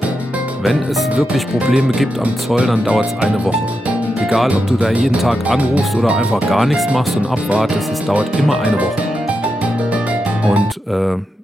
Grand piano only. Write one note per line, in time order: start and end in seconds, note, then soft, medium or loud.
0.33 0.65 C5 medium
0.67 0.97 D5 medium
0.96 1.28 D#5 medium
1.30 1.61 D5 medium
1.61 1.92 C5 medium
2.90 3.21 F5 medium
3.23 3.53 G5 medium
3.54 3.85 A5 loud
3.87 4.17 G5 medium
4.18 4.49 F5 medium
5.46 5.77 G5 medium
5.80 6.10 G#5 medium
6.10 6.41 A#5 loud
6.43 6.73 G#5 medium
6.74 6.93 F5 medium
8.52 8.66 D#5 medium
8.65 8.75 D5 medium
8.77 8.87 C5 medium
8.88 8.98 D5 medium
8.98 9.13 D#5 medium
9.15 9.30 F5 medium
9.28 9.44 G5 loud
9.44 9.60 A5 medium
9.62 9.77 G5 medium
9.79 9.94 A#4 medium
9.92 10.08 D5 medium
10.07 10.23 F5 medium
10.26 10.41 G5 medium
10.43 10.58 G#5 medium
10.56 10.72 A5 medium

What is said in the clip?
wenn es wirklich Probleme gibt am Zoll, dann dauert es eine Woche. Egal, ob du da jeden Tag anrufst oder einfach gar nichts machst und abwartest, es dauert immer eine Woche. Und äh,